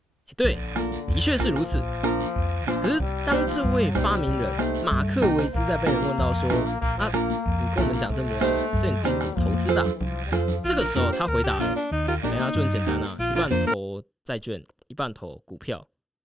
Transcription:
0.44 A#1 D3, bombo low, long guiro
0.75 D4 F4 A#4, bombo rim, high conga, short guiro
0.92 high conga, short guiro
1.08 F2, bombo low, long guiro
1.39 A#1 F3 D4 F4 A#4, bombo low, bombo rim, high conga, short guiro
1.56 bombo rim, short guiro
1.72 A#1, bombo low, long guiro
2.03 D4 F4 A#4, bombo rim, high conga, short guiro
2.20 high conga, short guiro
2.36 F2, bombo low, long guiro
2.67 A#1 F3 D4 F4 C5, bombo rim, high conga, short guiro
2.84 bombo rim, short guiro
3.00 C2 G3, bombo low, long guiro
3.31 G3 D#4 G4 C5, bombo rim, high conga, short guiro
3.47 F3, high conga, short guiro
3.64 G2, bombo low, long guiro
3.89 F#3
3.95 C2 G3 D#4 G4 C5, bombo low, bombo rim, high conga, short guiro
4.11 short guiro
4.27 C2, bombo low, long guiro
4.59 A3 D#4 G4 C5, bombo rim, high conga, short guiro
4.75 short guiro
4.90 G2, bombo low, long guiro
5.21 C2 D#4 G4 D#5 G5, bombo rim, high conga, short guiro
5.38 C5, bombo rim, short guiro
5.54 A#1 A#3, bombo low, long guiro
5.86 A#3 D4 F4 A#4, bombo rim, high conga, short guiro
6.02 high conga, short guiro
6.18 F2, bombo low, long guiro
6.50 A#1 A3 D4 F4 A#4, bombo rim, high conga, short guiro
6.66 A#3, short guiro
6.81 A#1 A#3, bombo low, long guiro
6.98 F3
7.13 A#3 D4 F4 A#4, bombo rim, high conga, short guiro
7.30 high conga, short guiro
7.46 F2, bombo low, long guiro
7.77 A#1 A3 D4 F4 A#4, bombo low, bombo rim, high conga, short guiro
7.93 A#3, short guiro
8.09 C2 A3, bombo low, long guiro
8.41 D#4 G4 C5, bombo rim, high conga, short guiro
8.57 high conga, short guiro
8.73 G2, bombo low, long guiro
9.04 D#2 G3 D#4 G4 C5, bombo rim, high conga, short guiro
9.21 bombo rim, short guiro
9.37 F2 F3, bombo low, high conga, long guiro
9.53 high conga
9.68 F4 A4 C5, bombo rim, short guiro
9.84 low conga, short guiro
9.93 E3
10.00 C2 F3, bombo low, low conga, long guiro
10.26 G3
10.32 F2 F3 F4 A4 C5, bombo rim, low conga, short guiro
10.48 low conga, short guiro
10.64 A#1 F4, long guiro
10.80 D4 F4 A#4
10.96 F2 D4 F4 G4 A#4, high conga, short guiro
11.12 C5, short guiro
11.28 D2 A#4, long guiro
11.44 G4
11.60 A#1 D4 F4 A#4, high conga, short guiro
11.76 D4, short guiro
11.91 D#2 D#4, long guiro
12.07 D#4 F4 G4 A#4
12.23 A#1 D#4 G4 A#4, high conga, short guiro
12.40 high conga, short guiro
12.55 G2, long guiro
12.87 D#2 D#4 G4 A#4, high conga, short guiro
13.03 short guiro
13.19 A#1 F4, long guiro
13.34 D4 F4 A#4
13.50 F2 D4 F4 A#4 C5, high conga, short guiro
13.67 A#4, high conga, short guiro

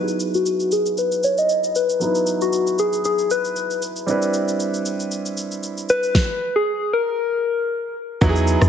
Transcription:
Already playing: F#3 B3 D#4 E4 B4
0.03 G#4
0.08 shaker
0.20 shaker
0.34 F#4, shaker
0.46 shaker
0.60 shaker
0.72 G#4, shaker
0.86 shaker
0.98 B4, shaker
1.12 shaker
1.23 C#5, shaker
1.38 D#5, shaker
1.49 shaker
1.64 shaker
1.75 B4, shaker
1.89 shaker
1.99 F#3 B3 D#4 E4 B4, shaker
2.15 shaker
2.27 shaker
2.41 F#4, shaker
2.53 shaker
2.67 shaker
2.79 G#4, shaker
2.93 shaker
3.04 G#4, shaker
3.19 shaker
3.30 B4, shaker
3.45 shaker
3.56 shaker
3.71 shaker
3.82 shaker
3.96 shaker
4.06 G3 C4 D4 E4 B4, shaker
4.22 shaker
4.34 shaker
4.48 shaker
4.60 shaker
4.74 shaker
4.86 shaker
5.00 shaker
5.11 shaker
5.26 shaker
5.37 shaker
5.52 shaker
5.63 shaker
5.78 shaker
5.89 B4, shaker
6.03 shaker
6.15 kick, snare
6.56 G#4
6.93 A#4
8.21 E2 F#3 B3 D#4 E4 F#4, kick, shaker
8.29 G#4
8.36 shaker
8.47 shaker
8.62 E2, cross-stick, shaker

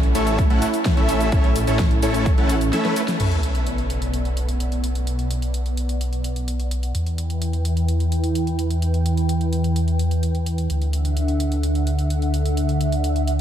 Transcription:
Already playing: A1 A3 C#4 E4
0.03 closed hi-hat
0.15 A1 A3 C#4 E4 A4 C#5, open hi-hat, shaker
0.27 closed hi-hat, shaker
0.39 kick, closed hi-hat, shaker
0.50 A1 A3 C#4 E4 A4 F#5, closed hi-hat
0.62 open hi-hat, shaker
0.74 closed hi-hat, shaker
0.85 kick, snare, closed hi-hat, shaker
0.97 A1 A3 C#4 E4 A4 E5, closed hi-hat
1.09 open hi-hat, shaker
1.20 closed hi-hat, shaker
1.32 A1 A3 C#4 E4 A4 C#5, kick, closed hi-hat, shaker
1.44 closed hi-hat
1.56 open hi-hat, shaker
1.67 A1 A3 C#4 E4 A4 C#5, closed hi-hat, shaker
1.79 kick, snare, closed hi-hat, shaker
1.91 closed hi-hat
2.03 A1 A3 C#4 E4 A4 C#5, open hi-hat, shaker
2.14 closed hi-hat, shaker
2.26 kick, closed hi-hat, shaker
2.38 A1 A3 C#4 E4 A4 F#5, closed hi-hat
2.49 open hi-hat, shaker
2.61 closed hi-hat, shaker
2.73 A3 C#4 E4 A4 E5, snare, closed hi-hat, shaker
2.85 A3 C#4 E4 A4 B4, snare, closed hi-hat
2.96 open hi-hat, shaker
3.08 snare, closed hi-hat, shaker
3.20 B1 B3 B4 D5 F#5, closed hi-hat, crash, sub drop
3.32 closed hi-hat
3.43 closed hi-hat
3.55 closed hi-hat
3.67 closed hi-hat
3.78 closed hi-hat
3.90 closed hi-hat
4.02 closed hi-hat
4.14 closed hi-hat
4.25 closed hi-hat
4.37 closed hi-hat
4.49 closed hi-hat
4.60 closed hi-hat
4.72 closed hi-hat
4.84 closed hi-hat
4.95 closed hi-hat
5.07 closed hi-hat
5.19 closed hi-hat
5.31 closed hi-hat
5.42 closed hi-hat
5.54 closed hi-hat
5.66 closed hi-hat
5.77 closed hi-hat
5.89 closed hi-hat
6.01 closed hi-hat
6.13 closed hi-hat
6.24 closed hi-hat
6.36 closed hi-hat
6.48 closed hi-hat
6.60 closed hi-hat
6.71 closed hi-hat
6.83 closed hi-hat
6.95 E2 E3 E4 B4 G5, closed hi-hat
7.07 closed hi-hat
7.18 closed hi-hat
7.30 closed hi-hat
7.42 closed hi-hat
7.53 closed hi-hat
7.65 closed hi-hat
7.77 closed hi-hat
7.88 closed hi-hat
8.00 closed hi-hat
8.12 closed hi-hat
8.24 closed hi-hat
8.35 closed hi-hat
8.47 closed hi-hat
8.59 closed hi-hat
8.71 closed hi-hat
8.82 closed hi-hat
8.94 closed hi-hat
9.06 closed hi-hat
9.17 closed hi-hat
9.29 closed hi-hat
9.41 closed hi-hat
9.53 closed hi-hat
9.64 closed hi-hat
9.76 closed hi-hat
9.88 closed hi-hat
9.99 closed hi-hat
10.11 closed hi-hat
10.23 closed hi-hat
10.35 closed hi-hat
10.46 closed hi-hat
10.58 closed hi-hat
10.70 D2 D3 D4 E5 F#5, closed hi-hat
10.82 closed hi-hat
10.93 closed hi-hat
11.05 closed hi-hat
11.17 closed hi-hat
11.28 closed hi-hat
11.40 closed hi-hat
11.52 closed hi-hat
11.63 closed hi-hat
11.75 closed hi-hat
11.87 closed hi-hat
11.99 closed hi-hat
12.10 closed hi-hat
12.22 closed hi-hat
12.34 closed hi-hat
12.46 closed hi-hat
12.57 closed hi-hat
12.69 closed hi-hat
12.81 closed hi-hat
12.92 closed hi-hat
13.04 closed hi-hat
13.16 closed hi-hat
13.28 closed hi-hat

